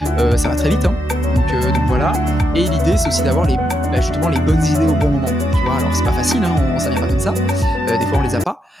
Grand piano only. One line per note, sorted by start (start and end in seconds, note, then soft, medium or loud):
0.06 0.16 E4 medium
0.18 0.39 D4 medium
0.45 0.55 D4 medium
0.58 0.68 C#4 medium
0.71 0.81 B3 medium
1.10 1.20 B3 medium
1.23 1.43 C#4 medium
1.49 1.59 B3 medium
1.63 1.72 C#4 medium
1.76 1.86 D4 medium
1.89 1.98 F#4 medium
2.02 2.12 D4 medium
2.15 2.25 E4 medium
2.27 2.47 D4 medium
2.53 2.64 D4 medium
2.67 2.77 C#4 medium
2.79 2.90 B3 medium
3.18 3.29 B3 medium
3.31 3.52 C#4 medium
3.58 3.68 B3 medium
3.70 3.81 C#4 medium
3.83 3.94 D4 medium
3.97 4.07 F#4 medium
4.10 4.20 D4 medium
4.23 4.33 E4 medium
4.36 4.56 D4 medium
4.62 4.72 D4 medium
4.75 4.85 C#4 medium
4.88 4.98 B3 medium
5.27 5.37 B3 medium
5.40 5.60 C#4 medium
5.66 5.76 B3 medium
5.79 5.90 C#4 medium
5.93 6.03 D4 medium
6.06 6.16 F#4 medium
6.18 6.29 D4 medium
6.32 6.42 E4 medium
6.45 6.65 D4 medium
6.71 6.81 D4 medium
6.84 6.94 C#4 medium
6.97 7.07 B3 medium
7.36 7.46 B3 medium
7.49 7.69 C#4 medium
7.74 7.85 B3 medium
7.88 7.98 C#4 medium
8.01 8.11 D4 medium
8.14 8.24 F#4 medium
8.27 8.37 D4 medium
8.39 8.44 E4 medium